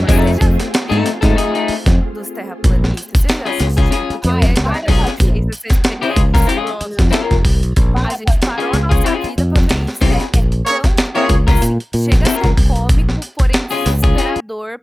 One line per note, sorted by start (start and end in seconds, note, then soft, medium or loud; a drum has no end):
0.00 2.60 A3 medium
0.00 2.61 C4 medium
0.00 2.60 G#4 loud
0.07 0.35 F2 loud
0.07 0.29 A3 loud
0.07 0.30 D#4 medium
0.07 2.63 F4 medium
0.07 0.30 A4 loud
0.07 kick loud
0.07 closed hi-hat medium
0.27 closed hi-hat soft
0.41 0.56 F2 loud
0.41 kick medium
0.41 closed hi-hat medium
0.60 snare soft
0.60 closed hi-hat medium
0.74 snare loud
0.74 closed hi-hat medium
0.90 1.03 G#2 medium
0.90 1.09 A3 medium
0.90 1.09 D#4 medium
0.90 1.09 A4 medium
0.90 closed hi-hat soft
1.06 snare soft
1.06 closed hi-hat medium
1.21 1.35 G#2 medium
1.21 1.34 A3 medium
1.21 1.35 D#4 medium
1.21 1.35 A4 medium
1.21 kick loud
1.21 snare soft
1.21 closed hi-hat medium
1.35 1.53 A3 medium
1.35 1.54 D#4 medium
1.35 1.53 G#4 medium
1.35 closed hi-hat medium
1.54 1.74 A3 medium
1.54 1.73 D#4 medium
1.54 1.73 G#4 medium
1.54 closed hi-hat soft
1.68 muted fingered electric bass stroke medium
1.68 open hi-hat medium
1.86 1.98 F2 medium
1.86 kick loud
1.86 snare soft
1.86 closed hi-hat medium
2.64 2.91 A#1 loud
2.64 kick loud
2.64 closed hi-hat medium
2.84 snare soft
2.97 closed hi-hat medium
3.15 muted fingered electric bass stroke medium
3.15 kick loud
3.15 closed hi-hat medium
3.29 snare loud
3.29 closed hi-hat medium
3.46 3.65 C#4 medium
3.46 3.65 F4 medium
3.46 3.65 G#4 medium
3.46 closed hi-hat soft
3.60 3.87 C#2 medium
3.60 snare soft
3.60 closed hi-hat medium
3.77 3.89 C#4 medium
3.77 3.91 F4 medium
3.77 3.91 G#4 medium
3.77 kick medium
3.77 closed hi-hat soft
3.91 4.13 C#4 medium
3.91 4.14 F4 medium
3.91 4.14 G#4 loud
3.91 closed hi-hat medium
4.10 muted fingered electric bass stroke soft
4.10 closed hi-hat soft
4.24 4.52 F2 loud
4.24 closed hi-hat medium
4.42 kick medium
4.42 snare soft
4.42 closed hi-hat medium
4.56 4.72 C#2 medium
4.56 snare loud
4.56 closed hi-hat loud
4.74 snare soft
4.74 closed hi-hat soft
4.88 5.04 B1 medium
4.88 5.10 C#4 loud
4.88 5.10 F4 loud
4.88 5.11 G#4 loud
4.88 kick loud
4.88 open hi-hat medium
5.07 snare soft
5.07 closed hi-hat medium
5.20 5.48 A#1 loud
5.20 kick loud
5.20 closed hi-hat medium
5.52 closed hi-hat medium
5.70 muted fingered electric bass stroke soft
5.70 kick loud
5.70 snare soft
5.70 closed hi-hat medium
5.84 snare medium
5.84 closed hi-hat medium
6.02 6.22 C#4 medium
6.02 6.21 F4 medium
6.02 6.21 G#4 medium
6.02 closed hi-hat soft
6.16 6.44 C#2 medium
6.16 kick loud
6.16 closed hi-hat medium
6.34 6.46 C#4 medium
6.34 6.46 F4 medium
6.34 6.48 A#4 medium
6.34 kick medium
6.34 snare soft
6.34 closed hi-hat soft
6.47 6.70 C#4 medium
6.47 6.70 F4 medium
6.47 6.70 G#4 loud
6.47 closed hi-hat medium
6.67 closed hi-hat soft
6.81 muted fingered electric bass stroke medium
6.81 closed hi-hat medium
6.99 7.11 F2 medium
6.99 kick medium
6.99 snare soft
6.99 closed hi-hat medium
7.11 7.33 C#4 medium
7.11 7.34 F4 medium
7.11 7.34 A#4 loud
7.11 snare loud
7.11 closed hi-hat medium
7.31 7.43 F1 loud
7.31 kick medium
7.31 snare soft
7.31 closed hi-hat soft
7.45 7.63 C2 medium
7.45 kick medium
7.45 open hi-hat medium
7.63 7.75 B1 medium
7.63 closed hi-hat medium
7.76 8.04 A#1 loud
7.76 kick loud
7.76 closed hi-hat medium
7.96 snare soft
8.10 closed hi-hat medium
8.27 muted fingered electric bass stroke soft
8.27 kick loud
8.27 closed hi-hat medium
8.42 snare medium
8.42 closed hi-hat medium
8.58 8.78 C#4 medium
8.58 8.78 F4 medium
8.58 8.77 G#4 medium
8.58 closed hi-hat soft
8.73 9.00 C#2 medium
8.73 snare soft
8.73 closed hi-hat medium
8.89 9.03 C#4 soft
8.89 9.04 F4 medium
8.89 9.04 G#4 medium
8.89 kick medium
8.89 closed hi-hat medium
9.04 9.26 C#4 medium
9.04 9.27 F4 medium
9.04 9.27 G#4 medium
9.04 closed hi-hat medium
9.24 muted fingered electric bass stroke soft
9.24 closed hi-hat soft
9.38 9.65 F2 medium
9.38 closed hi-hat medium
9.56 kick medium
9.56 snare soft
9.56 closed hi-hat medium
9.69 9.85 C#2 medium
9.69 snare loud
9.69 closed hi-hat medium
9.87 snare soft
9.87 closed hi-hat soft
10.01 10.17 B1 medium
10.01 10.23 C#4 medium
10.01 10.23 F4 medium
10.01 10.24 G#4 loud
10.01 kick medium
10.01 open hi-hat medium
10.20 snare soft
10.20 closed hi-hat medium
10.34 10.61 A#1 loud
10.34 kick loud
10.34 closed hi-hat medium
10.52 closed hi-hat soft
10.65 10.77 A#3 medium
10.65 10.77 G#4 medium
10.65 10.77 C#5 loud
10.65 closed hi-hat medium
10.84 muted fingered electric bass stroke soft
10.84 kick medium
10.84 snare soft
10.84 closed hi-hat medium
10.97 snare loud
10.97 closed hi-hat medium
11.15 11.36 A#3 loud
11.15 11.35 C#4 medium
11.15 11.34 F4 medium
11.15 11.35 G#4 loud
11.15 11.34 G#4 medium
11.15 11.36 C#5 loud
11.15 closed hi-hat soft
11.29 11.57 C#2 loud
11.29 kick medium
11.29 closed hi-hat medium
11.47 11.62 C#4 medium
11.47 11.61 F4 medium
11.47 11.61 A#4 medium
11.47 kick loud
11.47 snare soft
11.47 closed hi-hat soft
11.62 11.77 A#2 loud
11.62 closed hi-hat medium
11.80 closed hi-hat soft
11.93 12.09 A#2 loud
11.93 closed hi-hat medium
12.12 12.24 A#1 medium
12.12 kick medium
12.12 snare soft
12.12 closed hi-hat medium
12.25 12.47 C#4 medium
12.25 12.47 F4 medium
12.25 12.48 A#4 medium
12.25 snare medium
12.25 closed hi-hat loud
12.43 12.56 C#2 loud
12.43 kick medium
12.43 snare soft
12.43 closed hi-hat soft
12.57 12.76 C2 medium
12.57 kick loud
12.57 open hi-hat medium
12.76 12.90 B1 medium
12.76 closed hi-hat medium
12.89 13.17 A#1 loud
12.89 kick loud
12.89 closed hi-hat medium
13.09 snare soft
13.22 closed hi-hat medium
13.39 muted fingered electric bass stroke medium
13.39 kick medium
13.39 closed hi-hat medium
13.53 snare medium
13.53 closed hi-hat medium
13.71 13.91 C#4 medium
13.71 13.90 F4 medium
13.71 13.90 G#4 medium
13.71 closed hi-hat soft
13.86 14.13 C#2 medium
13.86 snare soft
13.86 closed hi-hat medium
14.03 14.16 C#4 soft
14.03 14.16 F4 medium
14.03 14.17 G#4 medium
14.03 kick medium
14.03 closed hi-hat medium
14.17 14.39 C#4 medium
14.17 14.39 F4 medium
14.17 14.40 G#4 loud
14.17 closed hi-hat medium
14.36 muted fingered electric bass stroke soft
14.36 closed hi-hat soft